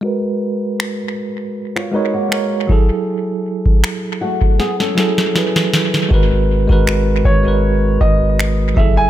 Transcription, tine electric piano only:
X:1
M:4/4
L:1/16
Q:"Swing 16ths" 1/4=79
K:F#
V:1 name="Tine electric piano"
[G,FAB]4- [G,FAB] z4 z [G,FAc] z [G,FAc]2 [F,=EG=A]2- | [F,=EG=A]4 z6 [F,EGA] z [F,EGB]3 z | [G,FAB]2 z [G,FAB]3 z [G,FAB]4- [G,FAB] z2 [F,=EG=A]2 |]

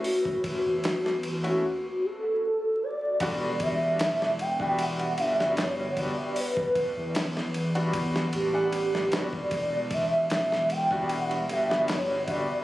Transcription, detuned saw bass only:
X:1
M:4/4
L:1/16
Q:1/4=76
K:Edor
V:1 name="Detuned saw bass" clef=bass
z3 E,,4- E,, z8 | E,,,8- E,,,2 G,,,4- G,,, z | z3 E,,6- E,, A,,,4 G,,,2 | E,,,8- E,,,2 G,,,4- G,,, z |]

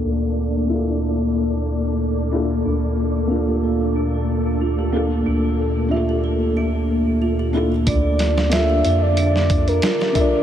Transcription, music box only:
X:1
M:4/4
L:1/16
Q:"Swing 16ths" 1/4=92
K:Dm
V:1 name="Music box"
z16 | D4 F G A z D4 F G A z | D4 F G A z D4 F G A z | D4 F G A z D4 F G A z |]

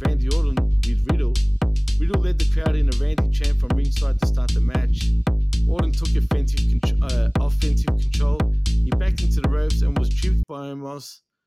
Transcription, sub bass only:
X:1
M:4/4
L:1/16
Q:"Swing 16ths" 1/4=115
K:Aphr
V:1 name="Sub bass" clef=bass
z2 G,,, z2 G,,, G,,, z3 G,,, z3 G,,, z | z2 G,,, z2 G,,, G,,, z3 G,,, z3 G,,, z | z2 A,,, z2 A,,, A,,, z3 A,,, z3 A,,, z | z2 A,,, z2 A,,, A,,, z3 A,,, z3 A,,, z |
z2 A,,, z2 A,,, A,,, z3 A,,, z3 A,,, z |]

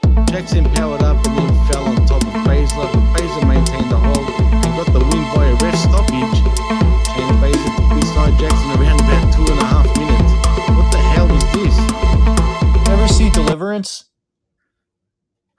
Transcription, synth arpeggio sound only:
X:1
M:4/4
L:1/16
Q:"Swing 16ths" 1/4=124
K:Am
V:1 name="Synth arpeggio sound"
z A, E, z3 A, z3 A, E, z3 A, | z3 A, E, z3 A, z3 A, E, z2 | z A, z3 A, E, z3 A, z3 A, E, | z3 A, z3 A, E, z3 A, z E z |
z A, E, z3 A, z3 A, E, z3 A, | z3 A, E, z3 A, z3 A, E, z2 | z A, z3 A, E, z3 A, z3 A, E, |]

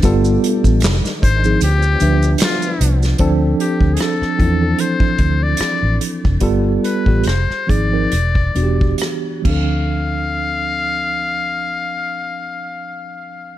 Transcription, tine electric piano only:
X:1
M:4/4
L:1/16
Q:"Swing 16ths" 1/4=72
K:Ddor
V:1 name="Tine electric piano"
[G,B,FA]4 z3 [F,C_E_A] z2 [F,DB=e]4- [F,DBe] z | [F,CDA]4- [F,CDA] z [F,CDE] [E,F,CDA]6 z3 | [G,B,FA]2 z [G,B,FG] z2 [F,C_E_A] [F,CE_B] z2 [=E,=B,D^FG]4 [=F,CD=A]2- | [F,CDA]16 |]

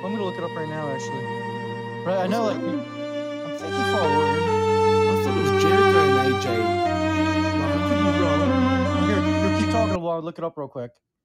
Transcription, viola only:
X:1
M:4/4
L:1/8
Q:1/4=74
K:Gm
V:1 name="Viola"
G,4- G, C D2 | G B A2 G3 F | E2 D2 C D E2 |]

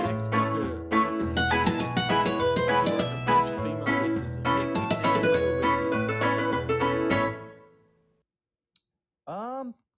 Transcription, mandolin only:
X:1
M:4/4
L:1/8
Q:"Swing" 1/4=204
K:A
V:1 name="Mandolin"
z2 [A,Eca] z3 [A,Eca] z | z2 [B,EBg] z3 [B,EBg] z | z2 [B,EBg] z3 [B,EBg] z | z2 [CAeb] z3 [CAeb] z |
z2 [CAeb] z3 [CAeb] z | z2 [CAeb] z3 [CAeb] z | [CAeb] z6 z |]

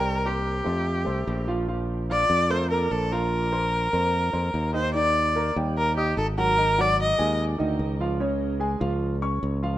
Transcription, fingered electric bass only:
X:1
M:4/4
L:1/8
Q:1/4=147
K:Eblyd
V:1 name="Fingered electric bass" clef=bass
C,,3 F,,2 C,, B,,,2- | B,,,3 F,,3 B,,,2- | B,,,3 F,,2 F,, E,,2- | E,,3 E,,3 _A,,,2- |
_A,,,3 E,,2 D,, _D,,2- | _D,,3 D,,3 D,,2 |]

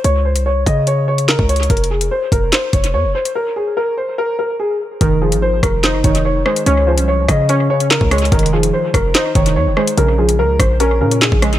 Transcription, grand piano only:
X:1
M:4/4
L:1/8
Q:1/4=145
K:Fm
V:1 name="Grand piano"
d c d e d d B d | B A c B c d d c | B A B c B B A z | B A c B c d d c |
d c d e d d B d | B A c B c d d c | B A B c B B A z |]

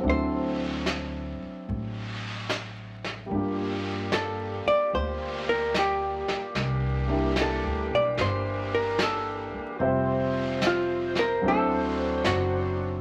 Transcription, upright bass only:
X:1
M:4/4
L:1/8
Q:"Swing" 1/4=74
K:Dm
V:1 name="Upright bass" clef=bass
D,,3 z A,,,4 | G,,,3 z D,,3 z | C,,2- (3C,, D,, =B,,, G,,,3 z | F,,,4 D,,2 ^F,,,2 |]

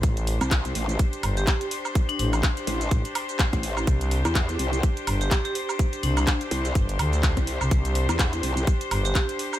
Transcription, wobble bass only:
X:1
M:4/4
L:1/16
Q:"Swing 16ths" 1/4=125
K:C
V:1 name="Wobble bass" clef=bass
z3 C,,3 A,,,2 z8 | z6 A,,,2 z4 z A,,,3 | z3 E,,3 C,,2 z8 | z6 C,,2 z4 z C,,2 z |
z3 E,,3 C,,2 z8 |]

